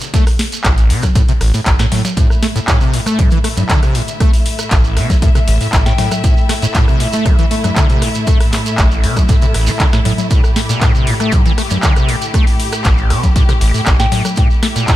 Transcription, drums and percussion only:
0.01 snare, closed hi-hat, shekere
0.14 kick, snare, closed hi-hat, shekere
0.27 cross-stick, open hi-hat, shekere
0.39 snare, closed hi-hat, open hi-hat
0.52 closed hi-hat, shekere
0.64 kick, cross-stick, snare, clap, closed hi-hat, shekere
0.78 closed hi-hat, shekere
0.90 snare, closed hi-hat, open hi-hat
1.03 kick, cross-stick, snare, closed hi-hat, low conga, shekere
1.15 kick, closed hi-hat, shekere
1.28 closed hi-hat, shekere
1.41 cross-stick, snare, closed hi-hat, open hi-hat
1.54 snare, open hi-hat, shekere
1.66 kick, snare, clap, closed hi-hat, shekere
1.79 cross-stick, snare, closed hi-hat, shekere
1.92 snare, closed hi-hat, open hi-hat, low conga
2.05 snare, closed hi-hat, low conga, shekere
2.17 kick, closed hi-hat, shekere
2.30 cross-stick, shekere
2.43 snare, closed hi-hat, open hi-hat
2.56 snare, closed hi-hat, shekere
2.68 kick, cross-stick, snare, clap, closed hi-hat, shekere
2.81 shekere
2.93 closed hi-hat, open hi-hat
3.06 cross-stick, closed hi-hat, shekere
3.19 kick, closed hi-hat, low conga, shekere
3.31 closed hi-hat, shekere
3.44 cross-stick, closed hi-hat, open hi-hat
3.57 closed hi-hat, low conga, shekere
3.69 kick, snare, clap, closed hi-hat, shekere
3.83 cross-stick, closed hi-hat, shekere
3.95 closed hi-hat, open hi-hat
4.08 closed hi-hat, shekere
4.20 kick, cross-stick, closed hi-hat, shekere
4.33 open hi-hat, shekere
4.46 closed hi-hat, open hi-hat
4.59 cross-stick, closed hi-hat, shekere
4.71 kick, snare, clap, closed hi-hat, shekere
4.84 shekere
4.97 cross-stick, snare, closed hi-hat, open hi-hat
5.10 kick, snare, closed hi-hat, low conga, shekere
5.22 kick, closed hi-hat, shekere
5.35 cross-stick, closed hi-hat, shekere
5.48 snare, closed hi-hat, open hi-hat
5.61 open hi-hat, shekere
5.73 kick, cross-stick, snare, clap, closed hi-hat, shekere
5.86 snare, closed hi-hat, shekere
5.98 snare, closed hi-hat, open hi-hat, low conga
6.11 cross-stick, closed hi-hat, low conga, shekere
6.24 kick, closed hi-hat, shekere
6.37 shekere
6.49 cross-stick, snare, closed hi-hat, open hi-hat
6.62 snare, closed hi-hat, shekere
6.74 kick, snare, clap, closed hi-hat, shekere
6.88 cross-stick, shekere
7.00 closed hi-hat, open hi-hat
7.13 closed hi-hat, shekere
7.26 kick, cross-stick, closed hi-hat, low conga, shekere
7.38 closed hi-hat, shekere
7.51 closed hi-hat, open hi-hat
7.64 cross-stick, closed hi-hat, low conga, shekere
7.76 kick, snare, clap, closed hi-hat, shekere
7.90 closed hi-hat, shekere
8.02 cross-stick, closed hi-hat, open hi-hat
8.15 closed hi-hat, shekere
8.27 kick, closed hi-hat, shekere
8.40 cross-stick, open hi-hat, shekere
8.53 snare, clap, closed hi-hat, open hi-hat
8.66 closed hi-hat, shekere
8.78 kick, cross-stick, snare, clap, closed hi-hat, shekere
8.91 shekere
9.04 snare, closed hi-hat, open hi-hat
9.17 kick, cross-stick, snare, closed hi-hat, low conga, shekere
9.29 kick, closed hi-hat, shekere
9.42 closed hi-hat, shekere
9.54 cross-stick, closed hi-hat, open hi-hat
9.67 snare, open hi-hat, shekere
9.80 kick, snare, clap, closed hi-hat, shekere
9.93 cross-stick, snare, closed hi-hat, shekere
10.05 closed hi-hat, open hi-hat, low conga
10.18 closed hi-hat, low conga, shekere
10.31 kick, closed hi-hat, shekere
10.44 cross-stick, shekere
10.56 snare, closed hi-hat, open hi-hat
10.69 snare, closed hi-hat, shekere
10.81 kick, cross-stick, snare, clap, closed hi-hat, shekere
10.95 shekere
11.07 closed hi-hat, open hi-hat
11.20 cross-stick, closed hi-hat, shekere
11.32 kick, closed hi-hat, low conga, shekere
11.46 closed hi-hat, shekere
11.58 cross-stick, closed hi-hat, open hi-hat
11.70 closed hi-hat, low conga, shekere
11.83 kick, snare, clap, closed hi-hat, shekere
11.96 cross-stick, closed hi-hat, shekere
12.09 closed hi-hat, open hi-hat
12.22 closed hi-hat, shekere
12.34 kick, cross-stick, closed hi-hat, shekere
12.47 open hi-hat, shekere
12.60 closed hi-hat, open hi-hat
12.73 cross-stick, closed hi-hat, shekere
12.84 kick, snare, clap, closed hi-hat, shekere
12.98 shekere
13.10 cross-stick, snare, closed hi-hat, open hi-hat
13.23 kick, snare, closed hi-hat, low conga, shekere
13.36 kick, closed hi-hat, shekere
13.49 cross-stick, closed hi-hat, shekere
13.61 snare, closed hi-hat, open hi-hat
13.74 open hi-hat, shekere
13.86 kick, cross-stick, snare, clap, closed hi-hat, shekere
14.00 snare, closed hi-hat, shekere
14.12 snare, closed hi-hat, open hi-hat, low conga
14.25 cross-stick, closed hi-hat, low conga, shekere
14.36 kick, closed hi-hat, shekere
14.50 shekere
14.63 cross-stick, snare, closed hi-hat, open hi-hat
14.76 snare, closed hi-hat, shekere
14.88 kick, snare, clap, closed hi-hat, shekere

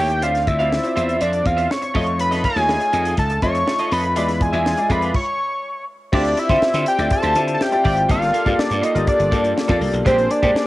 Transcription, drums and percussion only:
0.10 closed hi-hat
0.23 closed hi-hat
0.35 snare, closed hi-hat
0.47 kick, closed hi-hat
0.60 closed hi-hat
0.73 snare
0.84 closed hi-hat
0.97 closed hi-hat
1.09 closed hi-hat
1.21 closed hi-hat
1.33 closed hi-hat
1.46 kick, closed hi-hat
1.58 closed hi-hat
1.71 snare
1.82 closed hi-hat
1.95 kick, open hi-hat
2.07 closed hi-hat
2.19 closed hi-hat
2.32 snare, closed hi-hat
2.44 kick, closed hi-hat
2.56 snare, closed hi-hat
2.69 snare
2.81 closed hi-hat
2.93 closed hi-hat
3.05 closed hi-hat
3.17 kick, closed hi-hat
3.30 closed hi-hat
3.42 kick, closed hi-hat
3.55 closed hi-hat
3.67 snare
3.79 closed hi-hat
3.91 open hi-hat
4.04 closed hi-hat
4.16 closed hi-hat
4.29 snare, closed hi-hat
4.41 kick, closed hi-hat
4.53 closed hi-hat
4.66 snare
4.77 closed hi-hat
4.90 kick, closed hi-hat
5.02 closed hi-hat
5.14 kick, crash
6.13 kick, crash
6.25 closed hi-hat
6.37 closed hi-hat
6.49 kick, snare, closed hi-hat
6.62 snare
6.74 closed hi-hat
6.86 closed hi-hat
6.99 closed hi-hat
7.10 kick, closed hi-hat
7.23 closed hi-hat
7.35 closed hi-hat
7.48 closed hi-hat
7.61 snare
7.72 closed hi-hat
7.85 kick, open hi-hat
7.97 closed hi-hat
8.09 kick, closed hi-hat
8.22 snare, closed hi-hat
8.34 closed hi-hat
8.46 kick, closed hi-hat
8.59 snare
8.71 closed hi-hat
8.83 closed hi-hat
8.96 closed hi-hat
9.07 kick, closed hi-hat
9.20 closed hi-hat
9.32 kick, closed hi-hat
9.45 closed hi-hat
9.58 snare
9.69 kick, closed hi-hat
9.81 open hi-hat
9.94 closed hi-hat
10.06 kick, closed hi-hat
10.18 closed hi-hat
10.30 closed hi-hat
10.43 kick, closed hi-hat
10.56 snare

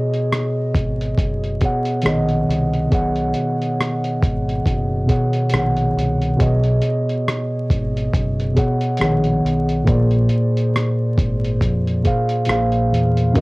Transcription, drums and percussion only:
0.14 closed hi-hat
0.32 cross-stick, closed hi-hat
0.74 kick, closed hi-hat
1.01 closed hi-hat
1.18 kick, closed hi-hat
1.44 closed hi-hat
1.61 kick, closed hi-hat
1.85 closed hi-hat
2.02 closed hi-hat
2.06 cross-stick
2.29 closed hi-hat
2.51 closed hi-hat
2.74 closed hi-hat
2.92 kick, closed hi-hat
3.16 closed hi-hat
3.34 closed hi-hat
3.62 closed hi-hat
3.80 cross-stick, closed hi-hat
4.04 closed hi-hat
4.22 kick, closed hi-hat
4.49 closed hi-hat
4.66 kick, closed hi-hat
5.09 kick, closed hi-hat
5.33 closed hi-hat
5.50 closed hi-hat
5.54 cross-stick
5.77 closed hi-hat
5.99 closed hi-hat
6.21 closed hi-hat
6.40 kick, closed hi-hat
6.64 closed hi-hat
6.82 closed hi-hat
7.10 closed hi-hat
7.28 cross-stick, closed hi-hat
7.70 kick, closed hi-hat
7.97 closed hi-hat
8.13 kick, closed hi-hat
8.39 closed hi-hat
8.57 kick, closed hi-hat
8.81 closed hi-hat
8.97 closed hi-hat
9.01 cross-stick
9.24 closed hi-hat
9.46 closed hi-hat
9.69 closed hi-hat
9.87 kick, closed hi-hat
10.11 closed hi-hat
10.29 closed hi-hat
10.57 closed hi-hat
10.76 cross-stick, closed hi-hat
11.18 kick, closed hi-hat
11.45 closed hi-hat
11.61 kick, closed hi-hat
11.87 closed hi-hat
12.05 kick, closed hi-hat
12.29 closed hi-hat
12.45 closed hi-hat
12.49 cross-stick
12.72 closed hi-hat
12.94 closed hi-hat
13.17 closed hi-hat
13.35 kick, closed hi-hat

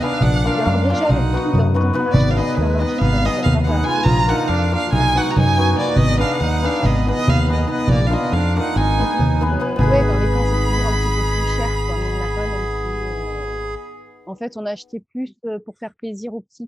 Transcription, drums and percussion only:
0.02 darbuka tek
0.21 darbuka dum
0.33 darbuka tek
0.46 darbuka tek
0.56 darbuka tek
0.66 darbuka tek
0.78 darbuka tek
0.90 darbuka tek
1.09 darbuka tek, darbuka dum
1.22 darbuka tek
1.34 darbuka tek
1.44 darbuka tek
1.53 darbuka dum
1.76 darbuka tek
1.85 darbuka tek
1.94 darbuka tek
2.05 darbuka tek
2.14 darbuka dum
2.38 darbuka tek
2.57 darbuka tek
2.82 darbuka tek
2.92 darbuka tek
3.01 darbuka tek, darbuka dum
3.26 darbuka tek
3.46 darbuka dum
3.67 darbuka tek
3.76 darbuka tek
3.86 darbuka tek
3.95 darbuka tek
4.05 darbuka dum
4.39 darbuka tek
4.49 darbuka tek
4.73 darbuka tek
4.83 darbuka tek
4.93 darbuka tek, darbuka dum
5.17 darbuka tek
5.36 darbuka dum
5.58 darbuka tek
5.69 darbuka tek
5.77 darbuka tek
5.87 darbuka tek
5.96 darbuka dum
6.21 darbuka tek
6.31 darbuka tek
6.40 darbuka tek
6.65 darbuka tek
6.74 darbuka tek
6.83 darbuka tek, darbuka dum
7.08 darbuka tek
7.28 darbuka dum
7.50 darbuka tek
7.59 darbuka tek
7.78 darbuka tek
7.87 darbuka dum
8.00 darbuka tek
8.13 darbuka tek
8.22 darbuka tek
8.32 darbuka tek
8.57 darbuka tek
8.76 darbuka tek
8.89 darbuka tek
9.01 darbuka tek
9.11 darbuka tek
9.20 darbuka dum
9.32 darbuka tek
9.43 darbuka tek
9.61 darbuka tek
9.71 darbuka tek
9.80 darbuka dum

